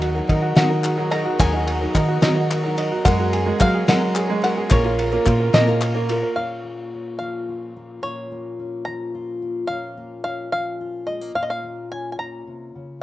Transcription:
Already playing: fingered electric bass D#2, string section D#3 D#4 F#4 A#4, upright piano F#3 D#4, steel-string acoustic guitar D#4 F#4 A#4, five-string banjo F#5
0.02 upright piano F#4, ride
0.15 upright piano F#3, steel-string acoustic guitar D#4 F#4 A#4
0.28 fingered electric bass D#3, steel-string acoustic guitar F#3 D#4 F#4 A#4, upright piano D#4, kick, ride
0.42 upright piano F#4
0.55 steel-string acoustic guitar D#3 F#3 D#4 F#4 A#4, fingered electric bass D#3, upright piano F#3, five-string banjo F#5, snare, ride
0.69 upright piano D#4, steel-string acoustic guitar D#4 F#4 A#4
0.83 upright piano F#4, clap, ride
0.97 upright piano F#3, steel-string acoustic guitar D#4 F#4 A#4
1.10 steel-string acoustic guitar F#3 D#4 F#4 A#4, upright piano D#4, five-string banjo A#5, ride
1.25 upright piano F#4
1.38 fingered electric bass D#2, steel-string acoustic guitar D#3 F#3 D#4 F#4 A#4, upright piano F#3, five-string banjo G#5, kick, clap, ride
1.53 upright piano D#4, steel-string acoustic guitar D#4 F#4 A#4
1.67 upright piano F#4, ride
1.80 upright piano F#3, steel-string acoustic guitar D#4 F#4 A#4
1.94 fingered electric bass D#3, steel-string acoustic guitar F#3 D#4 F#4 A#4, upright piano D#4, kick, clap, ride
2.08 upright piano F#4
2.21 steel-string acoustic guitar D#3 F#3 D#4 F#4 A#4, fingered electric bass D#3, upright piano F#3, five-string banjo D#5, snare, ride
2.34 upright piano D#4, steel-string acoustic guitar D#4 F#4 A#4
2.50 upright piano F#4, clap, ride
2.63 upright piano F#3, steel-string acoustic guitar D#4 F#4 A#4
2.77 steel-string acoustic guitar F#3 D#4 F#4 A#4, upright piano D#4, ride
2.92 upright piano F#4
3.05 fingered electric bass F#2, steel-string acoustic guitar F#3 C#4 G#4 A#4, string section F#3 C#4 G#4, upright piano G#3, five-string banjo F#5, kick, clap, ride
3.18 steel-string acoustic guitar C#4 G#4 A#4, upright piano F#4
3.33 upright piano G#4, ride
3.46 upright piano G#3, steel-string acoustic guitar C#4 G#4 A#4
3.59 steel-string acoustic guitar F#3 C#4 G#4 A#4, fingered electric bass F#3, upright piano F#4, five-string banjo F5, kick, clap, ride
3.74 upright piano G#4
3.87 steel-string acoustic guitar F#3 C#4 G#4 A#4, fingered electric bass F#3, upright piano G#3, five-string banjo F#5, snare, ride
4.00 steel-string acoustic guitar C#4 G#4 A#4, upright piano F#4
4.15 upright piano G#4, clap, ride
4.27 upright piano G#3, steel-string acoustic guitar C#4 G#4 A#4
4.42 steel-string acoustic guitar F#3 C#4 G#4 A#4, upright piano F#4, five-string banjo F#5, ride
4.57 upright piano G#4
4.69 fingered electric bass A#1, steel-string acoustic guitar A#2 F3 A#3 C#4 F4 A#4, string section A#3 F4, upright piano A#3, five-string banjo C#5, kick, clap, ride
4.84 steel-string acoustic guitar A#3 C#4 F4 A#4, upright piano F4
4.99 upright piano A#4, ride
5.11 upright piano A#3, steel-string acoustic guitar A#3 C#4 F4 A#4, clap
5.25 fingered electric bass A#2, steel-string acoustic guitar A#3 C#4 F4 A#4, upright piano F4, kick, clap, ride
5.40 upright piano A#4
5.53 steel-string acoustic guitar A#2 F3 A#3 C#4 F4 A#4, fingered electric bass A#2, upright piano A#3, five-string banjo D#5, snare, ride
5.67 steel-string acoustic guitar A#3 C#4 F4 A#4, upright piano F4, clap
5.81 upright piano A#4, clap, ride
5.94 upright piano A#3, steel-string acoustic guitar A#3 C#4 F4 A#4
6.09 steel-string acoustic guitar A#3 C#4 F4 A#4, upright piano F4, ride
6.23 upright piano A#4
6.36 steel-string acoustic guitar A#2 A#3 C#4 F4, five-string banjo F5
6.65 steel-string acoustic guitar A#3
6.94 steel-string acoustic guitar C#4
7.19 steel-string acoustic guitar F3, five-string banjo F5
7.49 steel-string acoustic guitar F4
7.77 steel-string acoustic guitar A#3
8.03 steel-string acoustic guitar A#2 A#3 C#4 F4, five-string banjo C#5
8.32 steel-string acoustic guitar A#3
8.59 steel-string acoustic guitar C#4
8.85 steel-string acoustic guitar F3, five-string banjo A#5
9.15 steel-string acoustic guitar F4
9.42 steel-string acoustic guitar A#3
9.67 steel-string acoustic guitar A#2 A#3 C#4 F4, five-string banjo F5
9.97 steel-string acoustic guitar A#3
10.24 steel-string acoustic guitar C#4, five-string banjo F5
10.52 steel-string acoustic guitar F3, five-string banjo F5
10.81 steel-string acoustic guitar F4
11.07 steel-string acoustic guitar G#3, five-string banjo D#5
11.21 steel-string acoustic guitar A#3
11.35 steel-string acoustic guitar A#2 A#3 C#4 F4, five-string banjo F5
11.43 five-string banjo D#5
11.50 five-string banjo F5
11.64 steel-string acoustic guitar A#3
11.92 steel-string acoustic guitar C#4, five-string banjo G#5
12.12 five-string banjo G#5
12.19 steel-string acoustic guitar A#2, five-string banjo A#5
12.47 steel-string acoustic guitar C3
12.75 steel-string acoustic guitar C#3

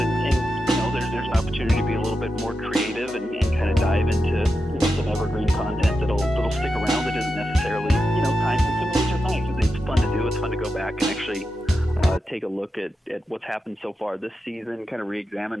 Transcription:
Already playing: fingered electric bass A1, tonewheel organ A3 C#4 F#4, tine electric piano B3 C#4 E4 F#4, recorder A5
0.31 kick, closed hi-hat
0.67 fingered electric bass B1, snare, closed hi-hat
1.01 closed hi-hat
1.34 fingered electric bass G1, kick, closed hi-hat
1.66 tine electric piano A#3 D#4, kick, closed hi-hat
1.71 fingered electric bass G#1, tonewheel organ G#3 B4, tine electric piano B3 F#4
1.77 tine electric piano G#4
2.04 closed hi-hat
2.38 closed hi-hat
2.73 snare, closed hi-hat
3.08 tine electric piano F#4 D#5, closed hi-hat
3.42 fingered electric bass D#1, tine electric piano C#5, kick, closed hi-hat
3.60 tine electric piano D#4 B4
3.72 tine electric piano A#3
3.76 fingered electric bass E1, tonewheel organ D#3 E3 F#4 G#4 A#4, tine electric piano D#4 F#4, kick, closed hi-hat
3.83 tine electric piano G#4
4.11 closed hi-hat
4.45 kick, closed hi-hat
4.80 fingered electric bass F#1, snare, closed hi-hat
5.15 tine electric piano F#5, closed hi-hat
5.48 fingered electric bass A#1, tine electric piano A#5, kick, closed hi-hat
5.79 tine electric piano D#3 C#4, tonewheel organ G#3 B3, closed hi-hat
5.83 fingered electric bass B1, tine electric piano F#4, recorder D#5, kick
5.90 tine electric piano G#4
6.18 recorder E5, closed hi-hat
6.51 recorder F#5, closed hi-hat
6.86 snare, closed hi-hat
7.21 closed hi-hat
7.55 fingered electric bass G#1, recorder G#5, kick, closed hi-hat
7.86 tine electric piano C#4 E4
7.90 fingered electric bass A1, tonewheel organ A3 C#4 F#4, tine electric piano F#4, recorder A5, kick, closed hi-hat
7.97 tine electric piano B4
8.24 closed hi-hat
8.58 kick, closed hi-hat
8.93 fingered electric bass B1, snare, closed hi-hat
9.28 closed hi-hat
9.62 fingered electric bass G1, kick, closed hi-hat
9.93 tine electric piano D#4 F#4, kick, closed hi-hat
9.97 fingered electric bass G#1, tonewheel organ G#3 B4, tine electric piano G#4
10.03 tine electric piano B4
10.31 closed hi-hat
10.64 closed hi-hat
11.00 snare, closed hi-hat
11.34 closed hi-hat
11.69 fingered electric bass D#1, kick, closed hi-hat
12.00 tine electric piano D#4 F#4, kick, closed hi-hat
12.05 fingered electric bass E1, tonewheel organ E3 D#4 F#4 G#4 A#5, tine electric piano G#4
12.11 tine electric piano B4

